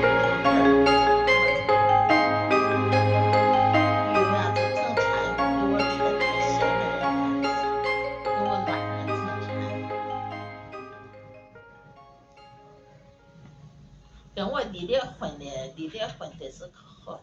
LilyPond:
<<
  \new Staff \with { instrumentName = "Violin" } { \time 4/4 \key bes \dorian \tempo 4 = 146 r4 des'''8 r8 f'''8 r8 c'''8 r8 | r4 c'''8 r8 ees'''8 r8 aes''8 r8 | r4 c'''8 r8 ees'''8 r8 aes''8 r8 | r4 des'''8 r8 f'''8 r8 c'''8 r8 |
r4 des'''8 r8 f'''8 r8 c'''8 r8 | r4 c'''8 r8 ees'''8 r4. | r4 c'''8 r8 ees'''8 r4. | r4 des'''8 r8 f'''8 r4. |
r4 des'''8 r8 f'''8 r4. | }
  \new Staff \with { instrumentName = "Marimba" } { \time 4/4 \key bes \dorian c''8 aes''8 f''8 aes'8 des''8 aes'8 c''8 des''8 | c''8 g''8 f''8 r8 ees''8 g'8 c''8 ees''8 | c''8 g''8 f''8 r8 ees''8 g'8 c''8 ees''8 | c''8 aes''8 f''8 r8 des''8 aes'8 c''8 des''8 |
c''8 aes''8 f''8 r8 des''8 aes'8 c''8 des''8 | c''8 g''8 f''8 r8 ees''8 g'8 c''8 ees''8 | c''8 g''8 f''8 r8 ees''8 g'8 c''8 ees''8 | r8 aes''8 f''8 r8 des''8 aes'8 c''8 des''8 |
r8 aes''8 f''8 r8 des''8 aes'8 c''8 des''8 | }
  \new Staff \with { instrumentName = "Grand piano" } { \time 4/4 \key bes \dorian bes'8 r8 des'8 r8 aes'8 r4. | aes'8 r8 ees'8 r8 g'8 r4. | aes'8 r8 ees'8 r8 g'8 r4. | bes'8 r8 des'8 r8 aes'8 r4. |
bes'8 r8 des'8 r8 aes'8 r4. | aes'8 r8 ees'8 r8 g'8 r4. | aes'8 r8 ees'8 r8 g'8 r4. | bes'8 r4. aes'8 r4. |
bes'8 r4. aes'8 r4. | }
  \new Staff \with { instrumentName = "String section" } { \time 4/4 \key bes \dorian <des' aes'>2.~ <des' aes'>8 r8 | <c' aes'>1~ | <c' aes'>2.~ <c' aes'>8 r8 | <des' aes'>1~ |
<des' aes'>2.~ <des' aes'>8 r8 | <c' aes'>1~ | <c' aes'>2.~ <c' aes'>8 r8 | <des' aes'>1~ |
<des' aes'>2.~ <des' aes'>8 r8 | }
  \new Staff \with { instrumentName = "Double bass section" } { \clef bass \time 4/4 \key bes \dorian bes,,1 | aes,1~ | aes,1 | bes,,1~ |
bes,,1 | aes,1~ | aes,1 | bes,,1~ |
bes,,1 | }
>>